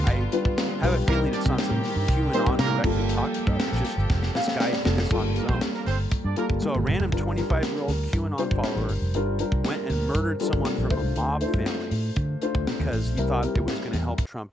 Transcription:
Already playing: D3 G3 B3 D4 F4 B4
0.07 G1, kick, closed hi-hat
0.32 G3 D4 F4 B4, closed hi-hat
0.45 kick
0.58 snare, closed hi-hat
0.83 B1 G3 D4 F4 B4, open hi-hat
1.07 C2 D#3 G3 A#3 C4 D#4 G4 A#4, kick, closed hi-hat
1.33 D4 D5, snare, closed hi-hat
1.46 C3, kick
1.58 snare, closed hi-hat
1.70 A2
1.84 snare, open hi-hat
1.96 G2
2.08 C2, kick, closed hi-hat
2.33 G3 C4 D#4 A#4 C5, closed hi-hat
2.46 kick
2.59 C3 A#3 A#4, snare, closed hi-hat
2.84 G1 F3 G3 A#3 F4 G4 A4, kick, crash
3.09 closed hi-hat
3.34 closed hi-hat
3.47 G2, kick
3.60 snare, closed hi-hat
3.72 A#1, snare
3.85 snare, closed hi-hat
3.97 G1
4.10 F1, kick, snare
4.23 snare
4.35 F5, snare
4.48 snare
4.60 D5, snare
4.73 snare
4.85 F1 A4, snare
4.98 snare
5.11 G1 G3 A3 F4 A4, kick, crash
5.17 A#3
5.36 A#3 A#4, closed hi-hat
5.49 A#1 C4 C5, kick
5.61 snare, closed hi-hat
5.74 A#3 A#4, snare
5.86 G1 C4 C5, snare, open hi-hat
6.11 muted fingered electric bass stroke, kick, closed hi-hat
6.24 G2 D4 D5
6.36 G3 A#3 F4 A4 A#4, closed hi-hat
6.50 G1, kick
6.62 high tom
6.75 G1, mid tom
6.87 G1, mid tom
7.00 F1, floor tom
7.12 G1 G3 D4 F4 A#4, kick, closed hi-hat
7.36 G3 D4 F4 A#4, snare, closed hi-hat
7.50 C2, kick
7.63 snare, closed hi-hat
7.76 snare
7.88 D2, snare, open hi-hat
8.13 G2, kick, closed hi-hat
8.38 G3 D4 F4 C5, closed hi-hat
8.51 G1, kick
8.64 snare, closed hi-hat
8.76 A1, snare
8.89 G1, open hi-hat
9.01 F1
9.14 G1 G3 D4 F4 A#4, closed hi-hat
9.39 G3 D4 F4 A#4, closed hi-hat
9.52 C2, kick
9.64 snare, closed hi-hat
9.90 D2, open hi-hat
10.15 G2, kick, closed hi-hat
10.40 G3 D4 F4 A4, closed hi-hat
10.47 A#4
10.53 G1, kick
10.65 snare, closed hi-hat
10.78 A#1
10.90 D2 A3 D4 E4 C5, kick, open hi-hat
10.97 F4
11.03 C2
11.16 D2, closed hi-hat
11.40 A3 D4 E4 C5, closed hi-hat
11.48 F4
11.54 G2, kick
11.66 snare, closed hi-hat
11.79 snare
11.91 A2, open hi-hat
12.16 D3, kick, closed hi-hat
12.41 A3 D4 F4 C5, closed hi-hat
12.55 D2, kick
12.67 snare, closed hi-hat
12.79 D#2
12.92 A1, open hi-hat
13.05 A#1
13.17 C2 G3 C4 E4 A#4, closed hi-hat
13.43 G3 C4 E4 A#4, closed hi-hat
13.55 D2, kick
13.68 snare, closed hi-hat
13.81 snare
13.93 E2, snare, closed hi-hat
14.18 kick, closed hi-hat

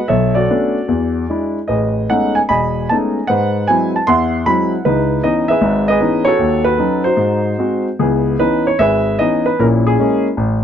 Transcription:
0.08 B1 A4 C#5 E5
0.35 F#4 A4 D5
0.50 A3 B3 C#4 D4
0.88 E2
1.30 G#3 D4 E4
1.68 A1 G#4 B4 D#5
2.10 G#3 A3 B3 C#4 D#4 F#5
2.35 G#5
2.49 E1 D#5 G#5 B5
2.89 G#3 A3 B3 C#4 D#4 A5
3.27 G#2 B4 C5 F#5
3.67 F#3 G#3 C4 E4 G#5
3.96 A5
4.07 E2 E5 F#5 C6
4.46 F#3 G#3 C4 E4 B5
4.85 C#2 D#4 E4 B4
5.23 E3 B3 C#4 D#4 D#5
5.48 G#4 B4 E5
5.61 G#1 G#2
5.88 G#4 B4 D#5
6.00 E3 B3 C#4 D#4
6.25 F#4 A4 C#5
6.39 D#2
6.64 F#4 B4
6.78 F#3 C#4 D#4
7.04 D#4 F#4 C5
7.17 G#2
7.58 G#3 C4 F#4
7.99 C#2 B3 E4 G#4
8.39 E3 B3 C#4 D#4 B4
8.67 C#5
8.79 G#1 G#4 B4 E5
9.19 E3 B3 C#4 D#4 D#5
9.46 B4
9.59 A#1 A#2 C#4 E4 A#4
9.87 C#4 E4 G#4
10.00 G#3 A#3 C#4
10.37 A1

